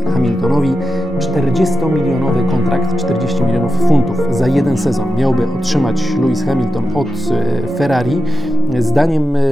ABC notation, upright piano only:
X:1
M:6/8
L:1/8
Q:3/8=53
K:F#
V:1 name="Upright piano"
F,, A C C, E A | F,, E C C, E A | G,, F ^B, D, D F | G,, E C D, D E |]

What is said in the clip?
Hamiltonowi 40-milionowy kontrakt, 40 milionów funtów za jeden sezon miałby otrzymać Lewis Hamilton od e, Ferrari. Zdaniem